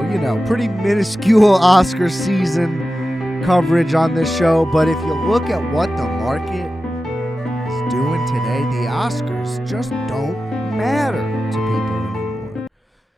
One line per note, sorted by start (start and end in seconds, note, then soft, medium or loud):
0.00 1.40 A2 medium
0.00 1.36 E3 medium
0.00 1.37 A3 medium
0.00 0.13 C4 medium
0.00 1.36 C4 medium
0.09 0.20 F#5 medium
0.18 0.33 A4 medium
0.18 0.58 E5 medium
0.38 0.68 C4 medium
0.59 1.15 E5 medium
0.79 1.09 A4 medium
1.19 1.34 C4 medium
1.38 4.23 C3 medium
1.38 4.19 C3 medium
1.38 4.19 G3 medium
1.38 4.18 E4 medium
1.38 1.69 G4 medium
1.80 1.95 C4 medium
2.00 2.15 G4 medium
2.19 2.35 C4 medium
2.40 2.70 G4 medium
2.80 3.11 C4 medium
3.21 3.36 G4 medium
3.41 3.56 C4 medium
3.62 3.92 E4 medium
4.02 4.17 B3 medium
4.20 7.06 E2 medium
4.20 6.86 E3 medium
4.20 9.86 B3 medium
4.20 4.37 B3 medium
4.20 6.86 G4 medium
4.20 4.55 D5 loud
4.42 4.72 G4 medium
4.53 4.63 E5 medium
4.62 5.02 B5 loud
4.82 4.97 B3 medium
5.02 5.17 G4 medium
5.02 5.40 B5 loud
5.23 5.38 B3 medium
5.43 5.58 G4 medium
5.43 5.71 A5 medium
5.63 5.78 B3 medium
5.74 5.86 A5 medium
5.83 5.98 G4 medium
5.83 6.24 G5 medium
6.03 6.33 B3 medium
6.25 6.81 G5 medium
6.43 6.73 G4 medium
6.84 6.99 B3 medium
7.03 9.92 B2 medium
7.03 9.87 D3 medium
7.03 12.68 A3 medium
7.03 7.35 A4 medium
7.03 7.34 B4 medium
7.37 7.49 D5 medium
7.45 7.61 B3 medium
7.45 7.69 A5 medium
7.66 7.81 A4 medium
7.66 9.51 B5 loud
7.87 8.02 B3 medium
8.06 8.37 A4 medium
8.48 8.78 B3 medium
8.88 9.04 A4 medium
9.09 9.24 D4 medium
9.29 9.60 F#4 medium
9.70 9.86 C4 medium
9.89 12.68 A2 medium
9.89 12.68 E3 medium
9.89 12.68 C4 medium
9.89 10.06 C4 medium
9.89 10.22 A5 medium
10.11 10.41 A4 medium
10.21 10.31 G5 medium
10.32 10.72 F#5 medium
10.52 10.67 C4 medium
10.71 10.87 A4 medium
10.71 11.15 E5 medium
10.92 11.08 C4 medium
11.13 11.28 A4 medium
11.13 11.53 A5 medium
11.34 11.49 C4 medium
11.53 11.69 A4 medium
11.53 12.30 C6 medium
11.74 12.04 C4 medium
12.14 12.45 A4 medium
12.55 12.68 C4 medium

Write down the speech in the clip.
you know, pretty minuscule Oscar season coverage on this show, but if you look at what the market is doing today, the Oscars just don't matter to people anymore.